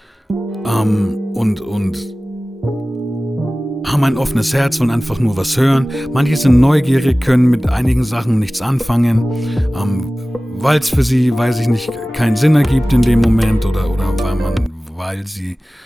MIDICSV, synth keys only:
0, 0, Header, 1, 2, 480
1, 0, Start_track
1, 0, Key_signature, -2, "minor"
1, 0, Tempo, 769231
1, 210, Time_signature, 4, 2, 24, 8
1, 9149, End_track
2, 0, Start_track
2, 0, Title_t, "Synth keys"
2, 0, Program_c, 0, 88
2, 185, Note_on_c, 0, 55, 69
2, 204, Note_on_c, 0, 65, 64
2, 225, Note_on_c, 0, 69, 58
2, 244, Note_on_c, 0, 70, 75
2, 327, Control_c, 0, 64, 127
2, 1613, Note_off_c, 0, 55, 0
2, 1622, Note_off_c, 0, 65, 0
2, 1633, Note_off_c, 0, 69, 0
2, 1641, Note_on_c, 0, 46, 71
2, 1642, Note_off_c, 0, 70, 0
2, 1650, Note_on_c, 0, 58, 64
2, 1658, Control_c, 0, 64, 0
2, 1660, Note_on_c, 0, 61, 52
2, 1669, Note_on_c, 0, 68, 81
2, 1699, Note_off_c, 0, 61, 0
2, 1700, Note_on_c, 0, 62, 66
2, 1758, Control_c, 0, 64, 127
2, 2107, Note_on_c, 0, 51, 70
2, 2119, Note_off_c, 0, 62, 0
2, 2125, Note_off_c, 0, 46, 0
2, 2127, Note_on_c, 0, 62, 63
2, 2130, Note_off_c, 0, 58, 0
2, 2139, Control_c, 0, 64, 0
2, 2140, Note_off_c, 0, 68, 0
2, 2147, Note_on_c, 0, 65, 62
2, 2167, Note_on_c, 0, 67, 77
2, 2252, Control_c, 0, 64, 127
2, 3544, Note_off_c, 0, 62, 0
2, 3554, Note_off_c, 0, 65, 0
2, 3564, Note_off_c, 0, 67, 0
2, 3575, Note_on_c, 0, 67, 60
2, 3579, Note_on_c, 0, 58, 54
2, 3696, Note_off_c, 0, 67, 0
2, 3698, Note_off_c, 0, 58, 0
2, 3704, Note_on_c, 0, 70, 65
2, 3707, Note_on_c, 0, 62, 58
2, 3930, Note_off_c, 0, 70, 0
2, 3932, Note_off_c, 0, 62, 0
2, 3944, Note_on_c, 0, 74, 59
2, 3948, Note_on_c, 0, 65, 50
2, 4014, Note_off_c, 0, 51, 0
2, 4026, Note_on_c, 0, 53, 72
2, 4045, Note_on_c, 0, 60, 62
2, 4059, Control_c, 0, 64, 0
2, 4066, Note_on_c, 0, 63, 62
2, 4086, Note_on_c, 0, 70, 73
2, 4170, Note_off_c, 0, 74, 0
2, 4172, Note_off_c, 0, 65, 0
2, 4183, Control_c, 0, 64, 127
2, 5693, Note_off_c, 0, 53, 0
2, 5703, Note_off_c, 0, 60, 0
2, 5705, Note_on_c, 0, 46, 70
2, 5713, Note_off_c, 0, 63, 0
2, 5723, Note_off_c, 0, 70, 0
2, 5725, Note_on_c, 0, 58, 66
2, 5738, Control_c, 0, 64, 0
2, 5745, Note_on_c, 0, 62, 65
2, 5765, Note_on_c, 0, 68, 61
2, 5791, Note_off_c, 0, 68, 0
2, 5805, Note_on_c, 0, 69, 75
2, 5851, Control_c, 0, 64, 127
2, 7613, Note_off_c, 0, 46, 0
2, 7623, Note_off_c, 0, 58, 0
2, 7633, Note_off_c, 0, 62, 0
2, 7663, Note_off_c, 0, 69, 0
2, 7881, Note_on_c, 0, 55, 81
2, 7890, Note_on_c, 0, 65, 76
2, 7900, Control_c, 0, 64, 0
2, 7901, Note_on_c, 0, 69, 76
2, 7911, Note_on_c, 0, 70, 90
2, 8016, Control_c, 0, 64, 127
2, 8552, Note_off_c, 0, 55, 0
2, 8557, Note_off_c, 0, 65, 0
2, 8562, Note_off_c, 0, 69, 0
2, 8567, Note_off_c, 0, 70, 0
2, 8744, Note_on_c, 0, 70, 65
2, 8748, Note_on_c, 0, 62, 52
2, 8847, Note_off_c, 0, 70, 0
2, 8849, Note_off_c, 0, 62, 0
2, 8854, Note_on_c, 0, 74, 65
2, 8858, Note_on_c, 0, 65, 57
2, 8975, Note_off_c, 0, 74, 0
2, 8977, Note_off_c, 0, 65, 0
2, 8984, Note_on_c, 0, 72, 66
2, 9149, Note_off_c, 0, 72, 0
2, 9149, End_track
0, 0, End_of_file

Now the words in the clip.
ähm, und, und haben ein offenes Herz, wollen einfach nur was hören. Manche sind neugierig, können mit einigen Sachen nichts anfangen, ähm, weil es für sie, weiß ich nicht, keinen Sinn ergibt in dem Moment oder, oder weil man, weil sie